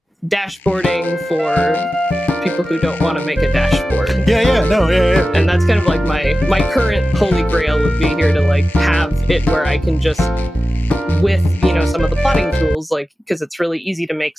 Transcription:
0.48 high conga soft
0.48 long guiro medium
0.66 high conga medium
0.84 1.09 C4 medium
0.84 1.09 F4 medium
0.84 1.10 A4 medium
0.84 high conga medium
0.84 short guiro medium
1.02 1.36 C5 medium
1.02 short guiro medium
1.20 high conga soft
1.20 long guiro medium
1.39 1.89 F5 medium
1.56 1.81 C4 medium
1.56 1.81 F4 medium
1.56 1.82 A4 medium
1.56 high conga medium
1.56 short guiro medium
1.74 short guiro medium
1.92 2.10 F5 loud
1.92 high conga soft
1.92 long guiro medium
2.11 2.28 D5 medium
2.11 high conga medium
2.28 2.53 D4 medium
2.28 2.54 F4 medium
2.28 2.54 A#4 medium
2.28 2.45 D5 medium
2.28 high conga medium
2.28 short guiro medium
2.46 2.63 C5 medium
2.46 short guiro medium
2.64 3.15 A#4 medium
2.64 high conga soft
2.64 long guiro medium
2.83 high conga medium
3.00 3.25 D4 medium
3.00 3.25 F4 soft
3.00 3.25 A#4 medium
3.00 high conga medium
3.00 short guiro medium
3.18 short guiro medium
3.36 3.79 F1 loud
3.36 3.53 C5 loud
3.36 high conga soft
3.36 long guiro medium
3.54 3.92 D5 loud
3.54 high conga medium
3.71 3.97 C4 medium
3.71 3.97 F4 medium
3.71 3.97 A4 medium
3.71 high conga medium
3.71 short guiro medium
3.90 4.04 C2 loud
3.90 4.26 C5 medium
3.90 short guiro medium
4.08 4.37 C2 medium
4.08 high conga soft
4.08 long guiro medium
4.26 4.46 C5 medium
4.26 high conga medium
4.44 4.73 A1 medium
4.44 4.69 C4 medium
4.44 4.70 F4 medium
4.44 4.62 A4 medium
4.44 4.70 A4 medium
4.44 high conga medium
4.44 short guiro medium
4.62 4.82 A4 medium
4.62 short guiro medium
4.80 5.23 A#1 loud
4.80 4.98 A#4 medium
4.80 high conga soft
4.80 long guiro medium
4.98 5.32 A4 medium
5.16 5.41 D4 medium
5.16 5.41 F4 medium
5.16 5.41 A#4 medium
5.16 high conga medium
5.16 short guiro medium
5.34 5.48 F2 loud
5.34 5.43 G4 medium
5.34 short guiro medium
5.52 5.81 F2 loud
5.52 6.03 F4 medium
5.52 high conga soft
5.52 long guiro medium
5.88 6.17 G1 medium
5.88 6.13 D4 medium
5.88 6.13 F4 medium
5.88 6.13 A#4 medium
5.88 high conga medium
5.88 short guiro medium
6.06 short guiro medium
6.23 6.67 F1 loud
6.23 6.44 C5 medium
6.23 high conga soft
6.23 long guiro medium
6.42 6.79 D5 medium
6.42 high conga medium
6.59 6.84 C4 medium
6.59 6.85 F4 medium
6.59 6.85 A4 medium
6.59 high conga medium
6.59 short guiro medium
6.77 6.92 C2 medium
6.77 7.14 C5 medium
6.77 short guiro medium
6.95 7.24 C2 loud
6.95 high conga soft
6.95 long guiro medium
7.13 7.33 C5 medium
7.13 high conga medium
7.31 7.60 A1 medium
7.31 7.56 C4 medium
7.31 7.57 F4 medium
7.31 7.49 A4 medium
7.31 7.57 A4 medium
7.31 high conga medium
7.31 short guiro medium
7.49 7.66 A4 medium
7.49 short guiro medium
7.67 8.10 A#1 loud
7.67 8.01 A#4 medium
7.67 high conga soft
7.67 long guiro medium
7.85 high conga medium
8.03 8.28 D4 medium
8.03 8.28 F4 medium
8.03 8.29 A#4 medium
8.03 high conga medium
8.03 short guiro medium
8.21 8.35 F2 loud
8.21 8.55 D5 medium
8.21 short guiro medium
8.39 8.68 F2 medium
8.39 high conga soft
8.39 long guiro medium
8.75 9.03 D2 medium
8.75 9.00 D4 medium
8.75 9.01 F4 medium
8.75 9.01 A#4 medium
8.75 high conga medium
8.75 short guiro medium
8.93 short guiro medium
9.11 9.54 F1 loud
9.11 high conga soft
9.11 long guiro medium
9.29 high conga medium
9.47 9.72 C4 medium
9.47 9.72 F4 medium
9.47 9.72 A4 medium
9.47 high conga medium
9.47 short guiro medium
9.65 9.79 C2 medium
9.65 short guiro medium
9.83 10.12 C2 loud
9.83 high conga soft
9.83 long guiro medium
10.18 10.47 A1 medium
10.18 10.44 C4 medium
10.18 10.44 F4 medium
10.18 10.44 A4 medium
10.18 high conga medium
10.18 short guiro medium
10.37 short guiro medium
10.55 10.98 A#1 loud
10.55 high conga soft
10.55 long guiro medium
10.90 11.15 D4 medium
10.90 11.16 F4 medium
10.90 11.16 A#4 medium
10.90 high conga medium
10.90 short guiro medium
11.09 11.23 F2 loud
11.09 short guiro medium
11.27 11.55 F2 loud
11.27 high conga soft
11.27 long guiro medium
11.45 high conga medium
11.62 11.91 D2 medium
11.62 11.87 D4 medium
11.62 11.88 F4 medium
11.62 11.88 A#4 medium
11.62 high conga medium
11.62 short guiro medium
11.81 short guiro medium
11.99 12.42 F1 loud
11.99 12.07 C5 medium
11.99 high conga soft
11.99 long guiro medium
12.17 12.50 D5 loud
12.34 12.59 C4 medium
12.34 12.59 F4 medium
12.34 12.59 A4 medium
12.34 high conga medium
12.34 short guiro medium
12.52 12.66 C2 loud
12.52 12.75 C5 medium
12.52 short guiro medium
12.70 12.75 C2 medium
12.70 high conga soft
12.70 long guiro medium

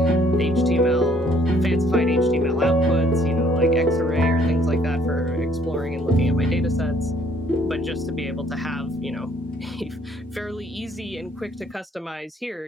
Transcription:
0.00 1.22 E2 soft
0.00 0.79 C#5 medium
0.09 0.47 F#3 soft
0.33 0.71 G#4 soft
0.56 0.93 B3 soft
0.78 1.17 F#4 soft
0.78 1.02 B4 medium
1.01 1.70 G#4 medium
1.26 2.58 E2 soft
1.49 1.85 F#3 soft
1.71 2.08 G#4 soft
1.94 2.31 B3 soft
1.94 2.17 A4 medium
2.16 2.54 F#4 soft
2.16 2.62 B4 medium
2.41 2.63 G#4 soft
2.62 4.11 E2 soft
2.62 3.61 C#5 medium
2.87 3.26 E3 soft
3.12 3.52 A4 soft
3.38 3.78 B3 soft
3.62 4.05 E4 soft
3.62 3.88 B4 medium
3.87 4.71 A4 medium
4.16 6.07 E2 soft
4.16 6.06 E5 soft
4.16 6.08 B5 soft
4.22 6.09 A6 soft
4.44 4.92 E3 soft
4.73 5.24 A4 soft
5.04 5.59 B3 soft
5.37 5.95 E4 soft
5.74 6.07 A4 soft
6.08 9.50 A1 soft
6.08 9.50 E2 soft
6.08 7.52 A4 soft
7.49 10.89 E4 soft
7.49 10.91 F#4 soft
7.53 10.93 A4 soft

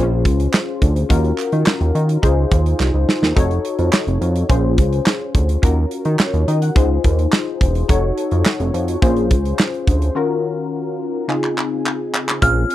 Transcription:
0.00 0.27 A#1 loud
0.00 1.08 C#4 medium
0.00 1.08 F4 medium
0.00 1.08 G#4 medium
0.00 1.08 C5 medium
0.25 0.48 C#2 medium
0.25 kick loud
0.25 closed hi-hat medium
0.40 closed hi-hat soft
0.53 snare loud
0.53 clap medium
0.82 1.04 D2 medium
0.82 kick medium
0.82 closed hi-hat medium
0.96 closed hi-hat medium
1.09 1.33 D#2 loud
1.09 2.21 C#4 medium
1.09 2.21 F4 medium
1.09 2.21 F#4 medium
1.09 2.21 A#4 medium
1.09 kick loud
1.09 closed hi-hat medium
1.24 closed hi-hat soft
1.38 clap medium
1.38 closed hi-hat medium
1.52 1.64 D#3 medium
1.52 closed hi-hat soft
1.66 snare loud
1.66 clap medium
1.81 1.92 D#2 loud
1.81 closed hi-hat soft
1.95 2.18 D#3 medium
1.95 closed hi-hat medium
2.09 closed hi-hat medium
2.22 2.46 C#2 medium
2.22 3.34 D#4 medium
2.22 3.34 F4 medium
2.22 3.34 G#4 medium
2.22 3.35 C5 medium
2.22 kick loud
2.22 closed hi-hat medium
2.51 2.74 D#2 medium
2.51 kick medium
2.51 closed hi-hat medium
2.66 closed hi-hat medium
2.80 2.91 C2 medium
2.80 snare medium
2.80 clap loud
2.94 3.05 C#2 medium
3.09 snare medium
3.22 3.34 D#2 medium
3.22 snare medium
3.36 3.59 F1 loud
3.36 4.47 D#4 medium
3.36 4.47 F#4 medium
3.36 4.48 A4 medium
3.36 4.48 C#5 medium
3.36 kick loud
3.36 closed hi-hat medium
3.51 closed hi-hat soft
3.65 closed hi-hat medium
3.79 3.90 F2 medium
3.79 closed hi-hat soft
3.93 snare loud
3.93 clap medium
4.07 4.18 F1 medium
4.07 closed hi-hat soft
4.21 4.44 F2 medium
4.21 closed hi-hat medium
4.36 closed hi-hat medium
4.49 4.80 A#1 loud
4.49 5.60 C#4 medium
4.49 5.61 F4 medium
4.49 5.61 G#4 medium
4.49 5.61 C5 medium
4.49 kick loud
4.49 closed hi-hat medium
4.78 5.01 C#2 medium
4.78 kick medium
4.78 closed hi-hat medium
4.93 closed hi-hat medium
5.06 snare loud
5.06 clap medium
5.35 5.57 D2 medium
5.35 kick medium
5.35 closed hi-hat medium
5.49 closed hi-hat medium
5.62 5.85 D#2 loud
5.62 6.73 C#4 medium
5.62 6.74 F4 medium
5.62 6.74 F#4 medium
5.62 6.74 A#4 medium
5.62 kick loud
5.62 closed hi-hat medium
5.91 closed hi-hat medium
6.05 6.17 D#3 loud
6.05 closed hi-hat soft
6.19 6.46 C#5 medium
6.19 snare loud
6.19 clap medium
6.34 6.45 D#2 medium
6.34 closed hi-hat soft
6.48 6.70 D#3 medium
6.48 6.61 D#5 medium
6.48 closed hi-hat medium
6.62 6.89 F#5 medium
6.62 closed hi-hat medium
6.75 6.98 C#2 loud
6.75 7.87 D#4 medium
6.75 7.87 F4 medium
6.75 7.87 G#4 medium
6.75 7.87 C5 medium
6.75 kick loud
6.75 closed hi-hat medium
7.04 7.27 D#2 medium
7.04 kick medium
7.04 closed hi-hat medium
7.19 closed hi-hat medium
7.32 snare loud
7.32 clap medium
7.32 clap loud
7.61 7.84 E1 loud
7.61 kick medium
7.61 closed hi-hat medium
7.75 closed hi-hat medium
7.88 8.12 F1 loud
7.88 9.00 D#4 medium
7.88 9.00 F#4 medium
7.88 9.00 A4 medium
7.88 9.01 C#5 medium
7.88 kick loud
7.88 closed hi-hat medium
8.18 closed hi-hat medium
8.31 8.43 F2 medium
8.31 closed hi-hat soft
8.45 snare loud
8.45 clap medium
8.60 8.71 F1 loud
8.60 closed hi-hat soft
8.74 8.97 F2 medium
8.74 closed hi-hat medium
8.88 closed hi-hat medium
9.02 9.32 A#1 loud
9.02 10.13 C#4 medium
9.02 10.13 F4 medium
9.02 10.14 G#4 medium
9.02 10.14 C5 medium
9.02 kick loud
9.02 closed hi-hat medium
9.17 closed hi-hat soft
9.31 9.53 C#2 medium
9.31 kick loud
9.31 closed hi-hat medium
9.45 closed hi-hat medium
9.59 snare loud
9.59 clap medium
9.74 closed hi-hat soft
9.87 10.10 D2 medium
9.87 kick medium
9.87 closed hi-hat medium
10.02 closed hi-hat medium
10.15 11.26 D#3 medium
10.15 11.26 C#4 medium
10.15 11.27 F4 medium
10.15 11.27 F#4 medium
10.15 11.27 A#4 medium
11.28 12.39 C#3 medium
11.28 12.40 C4 medium
11.28 12.40 D#4 medium
11.28 12.40 F4 medium
11.28 12.40 G#4 medium
11.28 clap medium
11.44 clap medium
11.58 clap medium
11.86 clap medium
12.14 clap loud
12.29 clap medium
12.41 12.65 A#1 loud
12.41 12.74 C4 medium
12.41 12.74 C#4 medium
12.41 12.74 F4 medium
12.41 12.74 G#4 medium
12.41 12.74 F6 loud
12.41 kick loud
12.41 closed hi-hat medium
12.70 closed hi-hat medium

